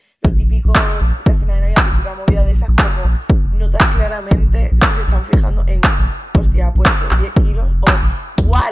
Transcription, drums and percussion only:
0.25 kick
0.75 kick, clap
1.26 kick
1.77 kick, clap
2.28 kick
2.79 kick, clap
3.30 kick
3.80 kick, clap
4.31 kick
4.82 kick, clap
5.33 kick
5.84 kick, clap
6.35 kick
6.86 kick, clap
7.11 clap
7.37 kick
7.87 kick, clap
8.38 kick, closed hi-hat
8.53 closed hi-hat

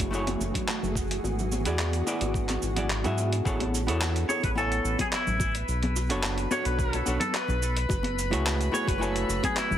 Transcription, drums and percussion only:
0.00 closed hi-hat, cabasa
0.13 cabasa
0.27 closed hi-hat, high bongo, high conga, cabasa
0.41 high conga, cabasa
0.54 kick, closed hi-hat, low conga, cabasa
0.68 clap, high bongo, cabasa
0.83 low conga, cabasa
0.95 kick, cabasa
1.11 closed hi-hat, cabasa
1.24 high bongo, high conga, cabasa
1.39 low conga, cabasa
1.52 high conga, cabasa
1.65 closed hi-hat, high bongo, cabasa
1.79 clap, cabasa
1.93 closed hi-hat, cabasa
2.07 cabasa
2.21 closed hi-hat, high bongo, cabasa
2.34 kick, cabasa
2.49 clap, closed hi-hat, high conga, cabasa
2.62 high bongo, high conga, cabasa
2.76 closed hi-hat, low conga, cabasa
2.90 clap, cabasa
3.04 closed hi-hat, low conga, cabasa
3.18 high bongo, cabasa
3.33 closed hi-hat, cabasa
3.46 kick, high bongo, cabasa
3.60 closed hi-hat, high conga
3.74 cabasa
3.88 closed hi-hat, cabasa
4.01 clap, high bongo, cabasa
4.16 closed hi-hat, cabasa
4.29 high conga, cabasa
4.43 kick, closed hi-hat, high bongo, cabasa
4.58 cabasa
4.72 closed hi-hat, cabasa
4.85 cabasa
4.98 kick, closed hi-hat, high bongo, high conga, low conga, cabasa
5.12 clap, cabasa
5.27 low conga, cabasa
5.40 kick, high bongo, cabasa
5.55 closed hi-hat, cabasa
5.68 cabasa
5.83 closed hi-hat, high conga, low conga
5.96 high bongo, cabasa
6.10 closed hi-hat, cabasa
6.23 clap, cabasa
6.38 closed hi-hat, high bongo, cabasa
6.51 high conga, cabasa
6.65 closed hi-hat, cabasa
6.79 kick, cabasa
6.93 closed hi-hat, high bongo, cabasa
7.06 cabasa
7.20 closed hi-hat, high conga, low conga, cabasa
7.33 clap, high bongo, cabasa
7.48 low conga, cabasa
7.62 cabasa
7.77 closed hi-hat, cabasa
7.89 kick, high bongo, cabasa
8.03 closed hi-hat, high conga
8.19 cabasa
8.30 closed hi-hat, high bongo, cabasa
8.46 clap, cabasa
8.61 closed hi-hat, cabasa
8.73 high conga, cabasa
8.87 kick, closed hi-hat, high bongo, cabasa
9.02 cabasa
9.16 closed hi-hat, cabasa
9.29 high bongo, cabasa
9.43 kick, closed hi-hat, high conga, low conga, cabasa
9.56 clap, cabasa
9.71 low conga, cabasa

